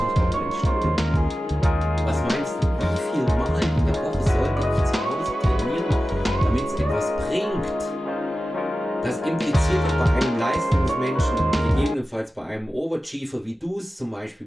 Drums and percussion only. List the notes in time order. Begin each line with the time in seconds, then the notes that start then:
0.16 kick, snare, closed hi-hat
0.32 closed hi-hat
0.51 closed hi-hat
0.63 kick, closed hi-hat
0.82 closed hi-hat
0.98 snare, clap, closed hi-hat
1.14 kick, closed hi-hat
1.30 closed hi-hat
1.49 closed hi-hat
1.63 kick, closed hi-hat
1.81 closed hi-hat
1.98 closed hi-hat
2.15 closed hi-hat
2.30 snare, clap, closed hi-hat
2.47 closed hi-hat
2.62 kick, closed hi-hat
2.80 snare, closed hi-hat
2.96 closed hi-hat
3.16 closed hi-hat
3.28 kick, closed hi-hat
3.46 closed hi-hat
3.62 snare, clap, closed hi-hat
3.78 kick, closed hi-hat
3.94 closed hi-hat
4.13 closed hi-hat
4.27 kick, closed hi-hat
4.45 closed hi-hat
4.62 closed hi-hat
4.78 kick, closed hi-hat
4.94 snare, clap, closed hi-hat
5.11 closed hi-hat
5.26 closed hi-hat
5.44 kick, snare, closed hi-hat
5.59 closed hi-hat
5.79 closed hi-hat
5.91 kick, closed hi-hat
6.09 closed hi-hat
6.25 snare, clap, closed hi-hat
6.41 kick, closed hi-hat
6.58 closed hi-hat
6.77 closed hi-hat
9.40 snare
9.54 kick, closed hi-hat, crash
9.73 closed hi-hat
9.89 closed hi-hat
10.06 kick, closed hi-hat
10.21 snare, clap, closed hi-hat
10.39 closed hi-hat
10.53 closed hi-hat
10.71 kick, snare, closed hi-hat
10.87 closed hi-hat
11.06 closed hi-hat
11.19 kick, closed hi-hat
11.37 closed hi-hat
11.53 snare, clap, closed hi-hat
11.69 kick, closed hi-hat
11.86 closed hi-hat